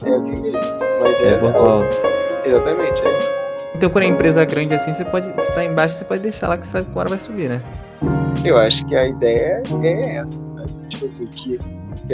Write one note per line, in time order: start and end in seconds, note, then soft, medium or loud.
0.00 3.97 A#2 medium
0.00 4.01 G#3 soft
0.00 0.05 A#3 soft
0.00 0.06 C#4 soft
0.00 8.06 D#4 medium
0.05 4.04 A#3 soft
0.05 4.05 C#4 medium
0.54 0.78 D#5 medium
0.81 1.00 C5 medium
1.05 1.36 C#5 loud
1.31 1.66 F4 medium
1.54 1.78 G#4 medium
1.80 2.00 C5 medium
2.04 2.36 C#5 medium
2.30 2.65 F4 medium
2.54 2.78 G#4 medium
2.79 2.99 C5 medium
3.05 3.45 C#5 medium
3.99 8.01 A#2 medium
4.03 8.03 G#3 medium
4.03 8.05 A#3 medium
4.03 4.67 C#5 medium
4.09 8.06 C#4 medium
4.70 5.03 F5 medium
5.05 5.37 D#5 medium
5.38 6.89 C#5 medium
8.01 11.98 D#2 medium
8.01 11.98 C#3 soft
8.01 11.98 F#3 soft
8.06 11.98 F4 medium
9.69 11.98 D#3 soft
9.69 11.98 A#3 soft
9.69 11.98 F#4 soft